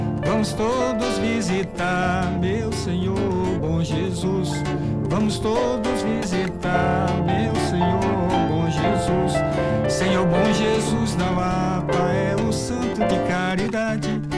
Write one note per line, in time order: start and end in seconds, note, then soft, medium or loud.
0.00 0.13 D2 soft
0.00 1.74 F3 soft
0.00 1.43 A3 soft
0.00 0.53 F4 soft
0.00 0.26 A4 soft
0.00 1.12 B4 soft
0.00 0.23 F5 medium
0.00 2.05 G5 medium
0.23 0.69 A4 soft
0.23 0.80 D5 medium
0.53 0.98 F4 soft
0.80 1.29 A4 soft
0.80 2.03 E5 medium
1.12 1.60 B4 soft
1.43 1.91 A3 soft
1.74 2.04 F3 soft
2.03 4.41 F1 soft
2.03 4.45 F5 medium
2.35 2.85 F3 soft
2.68 3.16 G4 soft
2.99 3.46 F4 soft
3.29 3.76 A4 soft
3.60 4.05 C5 soft
3.89 4.34 A3 soft
4.17 4.62 F3 soft
4.46 4.91 C2 soft
4.46 6.72 F5 soft
4.46 6.76 A5 soft
4.52 6.77 G6 soft
4.52 6.78 C7 soft
4.73 5.19 F3 soft
5.03 5.48 G4 soft
5.30 5.76 F4 soft
5.56 6.07 A4 soft
5.56 5.87 C5 soft
5.56 6.76 D#5 medium
5.88 6.37 C5 soft
6.18 6.66 A3 soft
6.49 6.77 F3 soft
6.74 8.82 F1 medium
6.74 7.26 A4 medium
6.74 7.26 C5 medium
6.74 7.29 F5 medium
7.02 7.46 F3 soft
7.28 7.72 E4 soft
7.28 7.82 G5 medium
7.56 7.98 F4 soft
7.81 8.25 G4 soft
7.81 8.31 E5 medium
7.81 8.31 F5 medium
7.81 8.34 A5 medium
8.08 8.50 E4 soft
8.34 8.77 A3 soft
8.34 8.86 G5 medium
8.60 9.01 F3 soft
8.84 9.26 C2 soft
8.84 9.32 A4 medium
8.84 9.32 C5 medium
8.84 9.35 F5 medium
9.10 9.50 F3 soft
9.35 9.76 E4 soft
9.35 9.60 E5 medium
9.57 10.00 F4 soft
9.57 9.84 C5 medium
9.84 10.26 G4 soft
9.84 10.10 D5 medium
10.09 10.52 E4 soft
10.09 10.36 C5 medium
10.35 10.77 A3 soft
10.35 11.86 G4 medium
10.35 11.85 A4 medium
10.35 11.89 D5 medium
10.62 10.88 F3 soft
10.87 12.98 D2 medium
11.13 11.54 F3 soft
11.37 11.79 E4 soft
11.64 12.06 F4 soft
11.89 12.98 G4 medium
11.89 12.98 A4 medium
11.89 13.01 C5 medium
12.17 12.64 E4 soft
12.46 12.92 C4 soft
12.76 13.19 F3 soft
13.01 13.32 A2 soft
13.01 13.32 C5 medium
13.01 13.32 D5 medium
13.01 13.32 F5 medium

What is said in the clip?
Vamos todos visitar, meu Senhor, bom Jesus. Vamos todos visitar, meu Senhor, bom Jesus. Senhor bom Jesus da Lapa é o santo de caridade.